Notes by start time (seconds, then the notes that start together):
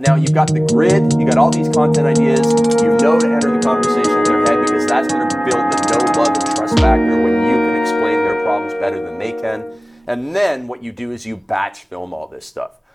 0.06 D#3 F#3 A#3 D#4 A#4, closed hi-hat
0.27 D#3, closed hi-hat
0.48 D#3, closed hi-hat
0.69 A#3, closed hi-hat
0.89 D#3, closed hi-hat
1.11 D#3, closed hi-hat
1.32 closed hi-hat
1.52 closed hi-hat
1.73 F3 A#3 C#4 A#4, closed hi-hat
1.95 A#3, closed hi-hat
2.15 A#3, closed hi-hat
2.36 C#4, closed hi-hat
2.43 closed hi-hat
2.50 closed hi-hat
2.57 A#3, closed hi-hat
2.64 closed hi-hat
2.71 closed hi-hat
2.78 A#3, closed hi-hat
2.99 closed hi-hat
3.20 closed hi-hat
3.41 F#3 B3 D#4 G#4, closed hi-hat
3.62 B3, closed hi-hat
3.83 B3, closed hi-hat
4.04 D#4, closed hi-hat
4.25 B3, closed hi-hat
4.46 B3, closed hi-hat
4.67 closed hi-hat
4.88 closed hi-hat
5.09 F3 C#4 G#4, closed hi-hat
5.30 C#4, closed hi-hat
5.51 C#4, closed hi-hat
5.72 D#4, closed hi-hat
5.78 closed hi-hat
5.83 closed hi-hat
5.88 closed hi-hat
5.93 C#4, closed hi-hat
6.00 closed hi-hat
6.07 closed hi-hat
6.14 C#4, closed hi-hat
6.25 closed hi-hat
6.35 closed hi-hat
6.41 closed hi-hat
6.46 closed hi-hat
6.51 closed hi-hat
6.56 closed hi-hat
6.71 A#3
6.77 F#3 A#3 D#4 A#4, kick, snare
6.83 F#4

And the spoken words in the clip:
Now you've got the grid, you got all these content ideas. You know to enter the conversation in their head because that's going to build the know, love, and trust factor when you can explain their problems better than they can. And then what you do is you batch film all this stuff.